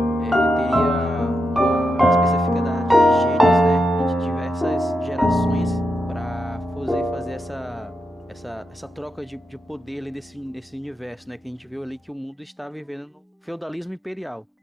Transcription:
grand piano
Already playing: D#2 A#3 C5 G5 C6
0.32 D#4 G4 F5 F6
0.73 E2 E5 C6 E6
1.18 A#3
1.56 C4 G4 D5 D6
1.99 F2 C5 F5 C6
2.48 A#3
2.90 D#4 F4 A#4 A#5
3.40 F2 A4 F5 A5
3.99 C4
4.61 D#4 F4
5.18 A#1 F2 A#5
6.88 F4 A#4 D5

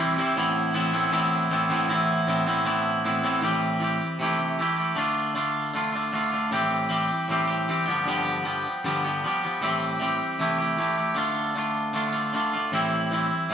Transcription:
clean electric guitar
Already playing: C3
0.00 E3 G3 C4 E4
0.17 C3 E3 G3 C4 E4
0.36 A2 E3 B3 C4 E4
0.73 A2 E3 B3 C4 E4
0.93 A2 E3 B3 C4 E4
1.11 A2 E3 B3 C4 E4
1.51 A2 E3 B3 C4 E4
1.69 A2 E3 B3 C4 E4
1.88 A2 E3 B3 C4 E4
2.27 A2 E3 B3 C4 E4
2.47 A2 E3 B3 C4 E4
2.65 A2 E3 B3 C4 E4
3.05 A2 E3 B3 C4 E4
3.23 A2 E3 B3 C4 E4
3.41 A2 E3 G3 C4 G4
3.80 E3 G3 C4
3.84 G4
4.19 C3 E3 A3 E4
4.23 G4
4.39 A3 E4 G4
4.59 E3 A3 E4 G4
4.76 A3 E4 G4
4.96 D3 A3 D4 F4
5.34 D3 A3 D4 F4
5.74 D3 A3 D4 F4
5.92 A3 D4 F4
6.12 D3 A3 D4 F4
6.32 A3 D4 F4
6.51 A2 E3 G3 C4 G4
6.89 E3 G3 C4 G4
7.28 A2 E3 G3 C4 G4
7.47 G3 C4 G4
7.68 E3 G3 C4 G4
7.86 G2 D3 F3 G3 B3 G4
8.06 G2 D3 F3 G3 B3 G4
8.44 F3 G3 B3 G4
8.84 G2 D3 F3 G3 B3 G4
9.04 F3 G3 B3 G4
9.24 F3 G3 B3 G4
9.43 F3 G3 B3 G4
9.61 A2 E3 G3 C4 G4
9.99 E3 G3 C4 G4
10.39 C3 E3 A3 E4 G4
10.58 A3 E4 G4
10.77 E3 A3 E4 G4
10.98 A3 E4 G4
11.15 D3 A3 D4 F4
11.55 D3 A3 D4 F4
11.93 D3 A3 D4 F4
12.13 A3 D4 F4
12.33 D3 A3 D4 F4
12.53 A3 D4 F4
12.72 A2 E3 G3 C4 E4
13.11 E3 G3 C4 E4
13.50 A2

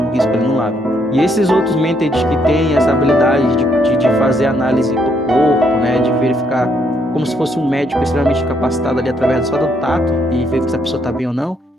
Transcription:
grand piano
Already playing: B2 F#3 B3 D#4 F#4 B4 D#5 F#5
0.19 A2 E4 A4 C5 E5
0.84 A3 C4 E4
1.18 G4 G5
1.49 A3 C4 E4 A4 C5 A5
2.12 E2 F#4 B4 F#5
2.45 E4 E5
2.76 G3 B3 E4 E5
3.09 D4 G4 D5
3.43 G3 B3 E4
3.72 D4 D5
4.04 A2 E4 A4 C5 E5
4.71 A3 C4 E4
4.97 G4 G5
5.29 A3 C4 E4 F#4 F#5
5.62 E4 E5
5.92 B2 D#4 F#4 B4 D#5
6.61 F#3 B3 D#4
7.27 F#3 B3 D#4
7.92 E2 B4 G5
8.26 G4 E5
8.60 G3 B3 E4
9.23 G3 B3 E4 G4 E5
9.55 F#4 D5
9.87 E2 E4 C5
10.51 G3 C4 E4
11.14 G3 C4 E4

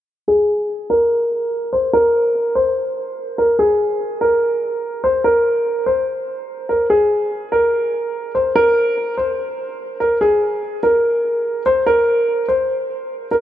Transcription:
grand piano
0.28 G#4
0.90 A#4
1.73 C5
1.93 A#4
2.55 C5
3.38 A#4
3.59 G#4
4.21 A#4
5.04 C5
5.24 A#4
5.86 C5
6.69 A#4
6.90 G#4
7.52 A#4
8.35 C5
8.56 A#4
9.18 C5
10.00 A#4
10.21 G#4
10.83 A#4
11.66 C5
11.86 A#4
12.48 C5
13.31 A#4

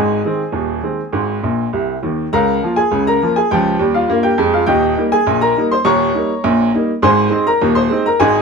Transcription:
upright piano
Already playing: G#1 G#2 G#4 D#5 G#5
0.25 D#3 G#3 C4
0.52 D#1 D#2
0.83 D#3 G#3 C4
1.12 G#1 G#2
1.43 A#1 A#2
1.73 C2 C3
2.03 D#2 D#3
2.33 C#2 C#3 A#4 F5 A#5
2.63 F3 A#3 F4
2.76 G#4 G#5
2.91 C#2 C#3
3.07 A#4 A#5
3.22 F3 A#3 F4
3.36 G#4 G#5
3.51 C#2 F3 G4 G5
3.79 D#2 G3
3.94 F4 F5
4.08 G2 A#3
4.23 G4 G5
4.38 F2 G#3
4.54 F4 F5
4.66 D#1 D#2 G4 D#5 G5
4.97 G3 A#3 D#4
5.12 G#4 G#5
5.27 A#1 A#2
5.41 A#4 A#5
5.57 G3 A#3 D#4
5.71 C5 C6
5.85 D#1 D#2 C#5 A#5 C#6
6.14 G3 A#3 D#4
6.44 A#1 A#2
6.74 G3 A#3 D#4
7.02 G#1 G#2 C5 G#5 C6
7.30 G#3 C4 D#4
7.47 A#4 A#5
7.61 D#1 D#2
7.75 C5 C6
7.90 G#3 C4 D#4
8.06 A#4 A#5
8.20 G#1 G#2 G#4 D#5 G#5

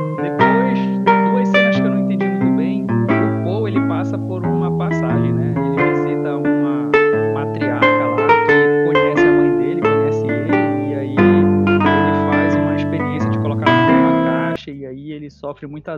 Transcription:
hollow-body jazz guitar
Already playing: C3 D#3 F3 D#4 C5
0.18 D3
0.39 C3 G3 G4 A#4
1.06 G3 A#4
1.54 D5
1.75 C3
2.21 G4
2.41 C3
2.89 A#2
3.09 A2 C#4 E4 G4
3.76 C#4
4.44 E2
4.91 E4
5.10 A#2
5.56 C#3
5.77 D3 D4 F4 C5
6.45 D4
6.94 A4
7.13 A2
7.61 D4
7.82 D4 C5
8.18 A4
8.29 A#4
8.48 D3 A4
8.95 C5
9.15 D4 F4
9.82 A2 A4
10.29 D4
10.49 D4 G4
11.17 G2 D3 B3 F4
11.67 F4
11.80 D#4
11.85 D3 E4
12.32 D4
12.53 D3
13.00 B3
13.20 A2
13.66 B2 E4
13.87 C3 E3 A#3 C4

